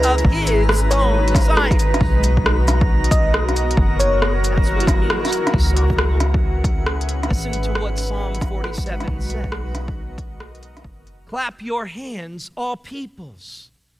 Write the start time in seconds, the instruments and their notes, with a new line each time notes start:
Already playing: 808-style bass C#2, ambient pad C#4 E4 G#4 B4, fm electric piano B4, synth texture A#5
0.03 closed hi-hat, cabasa
0.18 closed hi-hat
0.24 808-style bass G#1, ambient pad G#3 D#4 F#4, kick
0.47 closed hi-hat, cabasa
0.69 cross-stick
0.91 fm electric piano C#5, closed hi-hat, cabasa
1.28 closed hi-hat
1.35 kick, cross-stick, closed hi-hat, cabasa
1.57 cross-stick
1.71 kick, cross-stick, closed hi-hat
1.79 closed hi-hat, cabasa
1.94 cross-stick, closed hi-hat
2.00 808-style bass B1, ambient pad B3 F#4 A#4 D#5, kick
2.24 closed hi-hat, cabasa
2.37 kick
2.46 cross-stick
2.68 cross-stick, closed hi-hat, cabasa
2.81 kick
3.04 closed hi-hat
3.11 fm electric piano D#5, kick, closed hi-hat, cabasa
3.34 cross-stick
3.48 cross-stick, closed hi-hat
3.56 closed hi-hat, cabasa
3.71 closed hi-hat
3.77 808-style bass F#1, ambient pad E4, kick
3.99 fm electric piano C#5, closed hi-hat, cabasa
4.22 cross-stick
4.44 closed hi-hat, cabasa
4.58 kick
4.80 closed hi-hat
4.87 kick, cross-stick, closed hi-hat, cabasa
5.10 cross-stick
5.25 cross-stick, closed hi-hat
5.33 closed hi-hat, cabasa
5.47 cross-stick, closed hi-hat
5.54 808-style bass C#2, ambient pad C#4 G#4 B4 E5, synth texture F#5, kick
5.77 closed hi-hat
5.90 kick
5.99 cross-stick
6.20 cross-stick, closed hi-hat
6.34 kick
6.64 kick, closed hi-hat
6.87 cross-stick
7.01 closed hi-hat
7.09 closed hi-hat
7.23 cross-stick, closed hi-hat
7.30 808-style bass G#1, ambient pad G#3 D#4 F#4, kick
7.53 closed hi-hat
7.75 cross-stick
7.98 closed hi-hat
8.35 closed hi-hat
8.41 kick, cross-stick, closed hi-hat
8.64 cross-stick
8.78 kick, closed hi-hat
8.86 closed hi-hat
9.00 cross-stick, closed hi-hat
9.07 808-style bass B1, ambient pad B3 A#4 D#5, kick
9.30 closed hi-hat
9.44 kick
9.52 cross-stick
9.75 cross-stick, closed hi-hat
9.88 kick
10.18 kick, closed hi-hat
10.40 cross-stick
10.55 closed hi-hat
10.63 closed hi-hat
10.77 cross-stick, closed hi-hat
10.84 808-style bass F#1, ambient pad E4, kick
11.07 closed hi-hat
11.29 cross-stick
11.51 closed hi-hat
11.87 closed hi-hat
11.95 kick, cross-stick, closed hi-hat
12.16 cross-stick
12.31 kick, closed hi-hat
12.39 closed hi-hat
12.53 cross-stick, closed hi-hat